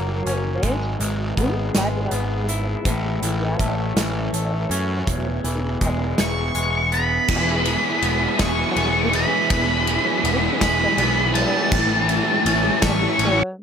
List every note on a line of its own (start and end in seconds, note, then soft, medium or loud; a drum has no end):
0.00 0.20 F#1 medium
0.00 0.27 F#2 medium
0.00 0.61 F#3 medium
0.00 0.63 F#3 medium
0.00 0.63 A#3 soft
0.00 0.61 F#4 medium
0.00 0.61 A#4 medium
0.00 0.61 C#5 medium
0.26 0.57 F#1 medium
0.26 0.64 C#4 medium
0.26 closed hi-hat soft
0.61 0.95 G#1 medium
0.61 2.83 G#3 medium
0.61 0.99 G#3 medium
0.61 2.82 G#4 medium
0.61 2.83 B4 medium
0.61 7.24 E5 medium
0.61 kick medium
0.61 closed hi-hat medium
1.00 1.31 G#1 medium
1.00 1.74 G#3 medium
1.00 closed hi-hat soft
1.37 1.69 G#1 medium
1.37 2.10 B3 medium
1.37 kick medium
1.37 closed hi-hat soft
1.75 2.06 G#1 medium
1.75 2.86 G#3 medium
1.75 snare medium
1.75 closed hi-hat medium
2.11 2.74 G#1 medium
2.11 2.86 B3 soft
2.11 closed hi-hat soft
2.49 4.70 E4 medium
2.49 closed hi-hat medium
2.85 3.17 A1 medium
2.85 4.71 A2 medium
2.85 5.05 A3 medium
2.85 5.05 A4 medium
2.85 5.05 C#5 medium
2.85 kick medium
2.85 closed hi-hat medium
3.22 3.54 A1 medium
3.22 3.96 E3 medium
3.22 closed hi-hat medium
3.59 3.91 A1 medium
3.59 4.33 A3 medium
3.59 kick medium
3.59 closed hi-hat medium
3.96 4.28 A1 medium
3.96 5.44 E3 medium
3.96 snare medium
3.96 closed hi-hat medium
4.33 4.64 A1 medium
4.33 5.08 A3 medium
4.33 closed hi-hat medium
4.70 5.01 F#2 medium
4.70 5.08 C#4 medium
4.70 closed hi-hat medium
5.06 5.39 E1 medium
5.06 6.92 E2 medium
5.06 7.26 E3 medium
5.06 7.27 B3 medium
5.06 7.27 G#4 medium
5.06 kick medium
5.06 closed hi-hat medium
5.44 5.76 E1 medium
5.44 6.17 E3 medium
5.44 closed hi-hat medium
5.81 6.13 E1 medium
5.81 6.54 G#3 medium
5.81 kick medium
5.81 closed hi-hat soft
6.18 6.50 E1 medium
6.18 7.29 E3 medium
6.18 6.93 C#6 medium
6.18 snare medium
6.18 closed hi-hat medium
6.55 7.18 E1 medium
6.55 7.29 G#3 medium
6.55 closed hi-hat medium
6.92 7.29 B3 medium
6.92 8.37 B5 medium
6.92 closed hi-hat soft
7.28 7.75 E1 medium
7.28 9.14 E2 medium
7.28 7.36 E3 medium
7.28 11.68 E3 medium
7.28 11.68 G#3 medium
7.28 7.37 G#3 medium
7.28 11.68 B3 medium
7.28 11.68 E5 medium
7.28 kick medium
7.28 crash loud
7.37 7.44 E3 soft
7.37 7.43 G#3 soft
7.44 7.51 E3 medium
7.44 7.51 G#3 medium
7.51 7.59 E3 soft
7.51 7.59 G#3 soft
7.59 7.67 E3 medium
7.59 7.67 G#3 medium
7.65 7.75 E3 soft
7.65 7.75 G#3 medium
7.65 ride medium
7.75 7.81 E3 medium
7.75 7.83 G#3 medium
7.82 7.89 E3 medium
7.82 7.90 G#3 soft
7.90 7.97 E3 medium
7.90 7.97 G#3 medium
7.98 8.04 E3 soft
7.98 8.05 G#3 medium
8.02 8.26 E1 medium
8.02 8.11 E3 medium
8.02 8.13 G#3 medium
8.02 8.76 B3 medium
8.02 ride medium
8.12 8.19 E3 medium
8.12 8.20 G#3 medium
8.19 8.27 E3 medium
8.19 8.28 G#3 medium
8.28 8.34 E3 medium
8.28 8.34 G#3 medium
8.35 8.42 E3 medium
8.35 8.42 G#3 medium
8.39 8.63 E1 medium
8.39 10.24 G#3 medium
8.39 9.15 C#6 medium
8.39 kick medium
8.39 snare loud
8.39 ride medium
8.43 8.50 E3 medium
8.43 8.50 G#3 medium
8.50 8.58 E3 medium
8.50 8.58 G#3 medium
8.58 8.66 E3 medium
8.58 8.66 G#3 medium
8.66 8.73 E3 medium
8.66 8.74 G#3 medium
8.74 9.23 E1 medium
8.74 8.81 E3 soft
8.74 8.81 G#3 medium
8.74 10.23 B3 medium
8.74 ride medium
8.81 8.89 E3 medium
8.81 8.89 G#3 medium
8.89 8.97 E3 soft
8.89 8.96 G#3 soft
8.97 9.04 E3 medium
8.97 9.03 G#3 medium
9.04 9.10 E3 soft
9.04 9.11 G#3 soft
9.11 9.18 E3 medium
9.11 10.98 E3 medium
9.11 9.19 G#3 medium
9.11 ride medium
9.15 9.26 E3 soft
9.15 10.61 B5 medium
9.20 9.27 G#3 soft
9.26 9.34 E3 medium
9.26 9.34 G#3 medium
9.34 9.42 E3 soft
9.34 9.42 G#3 soft
9.42 9.50 E3 medium
9.42 9.50 G#3 medium
9.50 9.97 E1 medium
9.50 11.35 E2 medium
9.50 9.58 E3 medium
9.50 9.59 G#3 medium
9.50 kick medium
9.50 ride medium
9.58 9.65 E3 soft
9.58 9.67 G#3 medium
9.65 9.73 E3 medium
9.65 9.73 G#3 medium
9.73 9.81 E3 medium
9.73 9.81 G#3 medium
9.81 9.88 E3 medium
9.81 9.89 G#3 medium
9.87 9.96 E3 medium
9.87 9.97 G#3 medium
9.87 ride medium
9.96 10.03 E3 medium
9.96 10.04 G#3 medium
10.03 10.11 E3 soft
10.03 10.12 G#3 medium
10.12 10.18 E3 medium
10.12 10.19 G#3 medium
10.19 10.26 E3 medium
10.19 10.27 G#3 medium
10.24 10.47 E1 medium
10.24 10.34 E3 medium
10.24 10.97 B3 medium
10.24 ride medium
10.28 10.34 G#3 medium
10.34 10.42 E3 medium
10.34 10.42 G#3 medium
10.42 10.49 E3 medium
10.42 10.49 G#3 medium
10.49 10.57 E3 medium
10.49 10.57 G#3 medium
10.57 10.64 E3 medium
10.57 10.65 G#3 medium
10.61 10.85 E1 medium
10.61 10.71 E3 medium
10.61 11.72 G#3 medium
10.61 11.34 B5 medium
10.61 kick medium
10.61 snare loud
10.61 ride medium
10.66 10.73 G#3 medium
10.72 10.79 E3 medium
10.72 10.80 G#3 medium
10.80 10.87 E3 medium
10.80 10.88 G#3 medium
10.87 10.94 E3 medium
10.87 10.96 G#3 medium
10.95 11.44 B1 medium
10.95 11.01 E3 medium
10.95 11.03 G#3 medium
10.95 11.72 B3 medium
10.95 ride medium
11.02 11.09 E3 medium
11.02 11.11 G#3 medium
11.11 11.17 E3 medium
11.11 11.18 G#3 medium
11.18 11.25 E3 medium
11.18 11.26 G#3 medium
11.25 11.32 E3 soft
11.25 11.33 G#3 medium
11.33 11.40 E3 medium
11.33 11.72 E3 medium
11.33 11.41 G#3 medium
11.33 12.82 A5 medium
11.33 ride medium
11.40 11.48 E3 medium
11.40 11.49 G#3 medium
11.48 11.55 E3 medium
11.48 11.57 G#3 medium
11.55 11.62 E3 soft
11.55 11.65 G#3 medium
11.62 11.70 E3 medium
11.62 11.73 G#3 medium
11.71 12.18 A1 medium
11.71 11.78 A2 medium
11.71 13.43 A2 medium
11.71 11.79 E3 medium
11.71 13.43 A3 medium
11.71 13.43 A4 medium
11.71 13.43 C#5 medium
11.71 13.43 E5 medium
11.71 kick loud
11.71 crash medium
11.78 11.85 A2 soft
11.78 11.87 E3 medium
11.86 11.93 A2 medium
11.86 11.95 E3 medium
11.94 12.01 A2 soft
11.94 12.03 E3 medium
12.01 12.09 A2 medium
12.01 12.10 E3 medium
12.09 12.16 A2 soft
12.09 12.18 E3 medium
12.09 ride medium
12.17 12.24 A2 medium
12.17 12.26 E3 medium
12.25 12.32 A2 medium
12.25 12.33 E3 medium
12.32 12.40 A2 medium
12.32 12.41 E3 medium
12.40 12.47 A2 medium
12.40 12.48 E3 medium
12.46 12.69 A1 medium
12.46 12.54 A2 medium
12.46 12.56 E3 medium
12.46 13.18 C#4 medium
12.46 ride medium
12.55 12.62 A2 medium
12.55 12.64 E3 medium
12.62 12.70 A2 medium
12.62 12.71 E3 medium
12.70 12.78 A2 medium
12.70 12.79 E3 medium
12.79 13.06 A1 medium
12.79 12.86 A2 medium
12.79 12.87 E3 medium
12.79 13.43 A3 medium
12.79 13.43 C#6 medium
12.79 kick medium
12.79 snare loud
12.79 ride medium
12.86 12.93 A2 medium
12.86 12.94 E3 medium
12.93 13.01 A2 medium
12.93 13.01 E3 medium
13.01 13.08 A2 medium
13.01 13.09 E3 medium
13.09 13.16 A2 medium
13.09 13.16 E3 medium
13.16 13.43 A1 medium
13.16 13.24 A2 medium
13.16 13.24 E3 medium
13.16 13.43 C#4 medium
13.16 ride medium
13.24 13.31 A2 medium
13.24 13.31 E3 medium
13.31 13.39 A2 medium
13.31 13.39 E3 medium
13.40 13.43 A2 medium
13.40 13.43 E3 medium